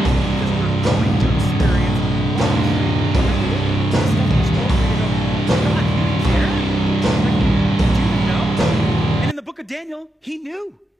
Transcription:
<<
  \new Staff \with { instrumentName = "Distorted electric guitar" } { \clef bass \time 4/4 \key c \minor \tempo 4 = 78 <c, g, c>1 | <c, g, c>1 | <c, g, c>1 | }
  \new Staff \with { instrumentName = "Distorted electric guitar" } { \clef bass \time 4/4 \key c \minor <c, g, c>4. <c, g, c>4. <c, g, c>4 | <c, g, c>4. <c, g, c>4. <c, g, c>4 | <c, g, c>4. <c, g, c>4. <c, g, c>4 | }
  \new Staff \with { instrumentName = "Fingered electric bass" } { \clef bass \time 4/4 \key c \minor c,,4 ees,,4 bes,,4 ees,,4 | c,,4 ees,,4 bes,,4 ees,,4 | c,,4 ees,,4 bes,,4 ees,,4 | }
  \new DrumStaff \with { instrumentName = "Drums" } \drummode { \time 4/4 <hho bd>4 <hho sn>8 bd8 <hho bd>4 <hho sn>4 | <hho bd>4 <hho sn>8 bd16 sn16 <hho bd>4 <hho sn>4 | <hho bd>4 <hho sn>8 bd8 <hho bd>4 <hho sn>4 | }
>>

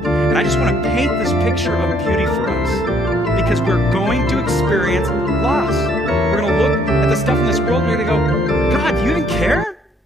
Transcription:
<<
  \new Staff \with { instrumentName = "Pipe organ" } { \time 12/8 \key d \minor \tempo 4. = 50 << { d''8 e''8 f''16 e''16 d''8 c''8 a'16 bes'16 c''8 d''8 e''8 d''8 c''8 bes'8 | a'8 e''4 cis''8 d''8 e''8 d''8 c''8 bes'16 c''16 d''4. | } \\ { f'4. d'4. e'16 a'16 g'16 f'16 e'16 c'16 d'8. e'16 f'16 g'16 | r16 f'16 e'16 f'16 g'16 a'16 bes'8 a'8 g'8 f'4. a'8 g'8 f'8 | } >> }
  \new Staff \with { instrumentName = "Pipe organ" } { \clef bass \time 12/8 \key d \minor <d, d>8 <c, c>8 <d, d>8 <f, f>8 <e, e>8 <d, d>8 <c, c>8 <bes,, bes,>8 <a,, a,>8 <bes,, bes,>8 <c, c>8 <d, d>8 | <cis, cis>8 <cis, cis>8 <d, d>8 <e, e>8 <d, d>8 <cis, cis>8 <d, d>8 <e, e>8 <d, d>8 <c, c>8 <bes,, bes,>8 <a,, a,>8 | }
>>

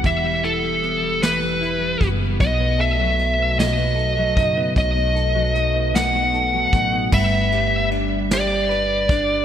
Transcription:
<<
  \new Staff \with { instrumentName = "Lead electric guitar" } { \time 6/8 \key g \major \tempo 4. = 51 e''8 a'4 b'4 r8 | dis''8 e''4 dis''4. | dis''4. fis''4. | e''4 r8 d''4. | }
  \new Staff \with { instrumentName = "Clean electric guitar" } { \time 6/8 \key g \major <e g b e'>16 g16 e'16 g16 b16 g16 e16 g16 e'16 g16 b16 g16 | b,16 b16 a'16 fis8 b16 b,16 b16 a'16 fis16 dis'16 b16 | b,16 b16 a'16 fis16 dis'16 b16 b,16 b16 a'16 fis16 dis'16 b16 | <g b'>8 g'8 d'8 g'8 b'8 d'8 | }
  \new Staff \with { instrumentName = "Steel-string acoustic guitar" } { \time 6/8 \key g \major r2. | fis16 a8 fis16 a16 dis'16 fis16 a16 dis'16 fis16 a16 dis'16 | fis16 a16 dis'16 fis16 a16 dis'16 fis16 a16 dis'16 fis16 a16 dis'16 | r2. | }
  \new Staff \with { instrumentName = "Upright bass" } { \clef bass \time 6/8 \key g \major e,,2~ e,,8 fis,,8 | b,,2~ b,,8 fis,,8 | b,,2~ b,,8 a,,8 | g,,2. | }
  \new DrumStaff \with { instrumentName = "Drums" } \drummode { \time 6/8 <hh bd>8 hh8 hh8 <hh sn>8 hh8 <hh bd>8 | <hh bd>8 hh8 hh8 <hh sn>8 hh8 <hh bd>8 | <hh bd>8 hh8 hh8 <hh sn>8 hh8 <hh bd>8 | <cymc bd>8 cymr8 cymr8 <cymr sn>8 cymr8 <bd cymr>8 | }
>>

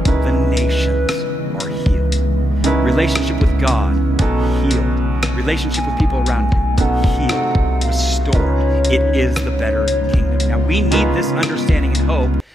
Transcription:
<<
  \new Staff \with { instrumentName = "Soft synth lead" } { \time 4/4 \key b \mixolydian \tempo 4 = 58 b'2~ b'8. r4 r16 | r4. gis''4 fis''4 eis''8 | cis''2. r4 | }
  \new Staff \with { instrumentName = "Felt piano" } { \time 4/4 \key b \mixolydian <cis cis' dis' e' b'>4. r4 <cis cis' dis' e' b'>4 r8 | <b, b cis' dis' a'>4. r4 <b, b cis' dis' a'>8 <c c' ees' ges' a'>4 | <cis cis' dis' eis' b'>4. r4 <cis cis' dis' eis' b'>4 r8 | }
  \new Staff \with { instrumentName = "Ambient pad" } { \time 4/4 \key b \mixolydian << { dis''2 cis'2 | dis'1 | eis'1 | } \\ { <cis e gis b>1 | a2. r4 | <cis gis b>1 | } >> }
  \new Staff \with { instrumentName = "808-style bass" } { \clef bass \time 4/4 \key b \mixolydian cis,4 r8. cis,4. cis,8. | b,,4.~ b,,16 b,,8 b,,8. r16 c,8. | cis,4.~ cis,16 cis,4 r8 cis,8. | }
  \new DrumStaff \with { instrumentName = "Drums" } \drummode { \time 4/4 <hh bd>8 hh8 <hh ss>8 hh16 bd16 hh8 hh8 <hh ss>16 bd16 hh8 | <hh bd>8 hh8 <hh ss>8 hh16 bd16 hh16 bd16 <hh bd>16 bd16 <hh ss>16 bd16 hh8 | <hh bd>8 hh8 <hh ss>8 hh16 bd16 hh8 hh8 <hh ss>16 bd16 hh8 | }
>>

